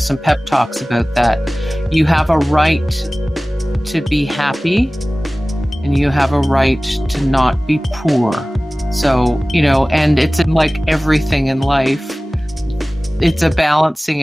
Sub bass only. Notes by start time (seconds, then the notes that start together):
0.99 G#1
1.23 G#1
1.95 D#2
2.89 G#1
3.13 G#1
4.77 G#1
5.00 G#1
5.71 D#2
6.66 G#1
6.90 G#1
8.55 G#1
8.79 G#1
9.50 D#2
10.44 G#1
10.67 G#1
12.33 G#1
12.57 G#1
13.28 D#2